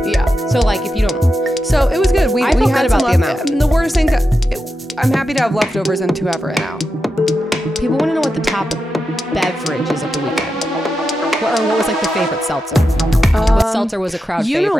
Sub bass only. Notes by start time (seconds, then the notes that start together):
0.14 E1
0.27 E1
0.62 E1
0.98 E1
1.22 E2
1.70 E1
1.81 E1
2.04 E1
2.17 E1
2.52 E1
2.89 E1
3.13 E2
3.60 E1
3.71 E1
3.95 E1
4.08 E1
4.43 D1
13.13 E1
13.23 E1
13.47 E1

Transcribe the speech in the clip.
yeah, So, like, if you don't, so it was good. We I we felt had good some about the amount. The worst thing, it, I'm happy to have leftovers and to have it out. People want to know what the top beverage is of the weekend. What, or what was like the favorite seltzer? what seltzer was a crowd Um, You favorite?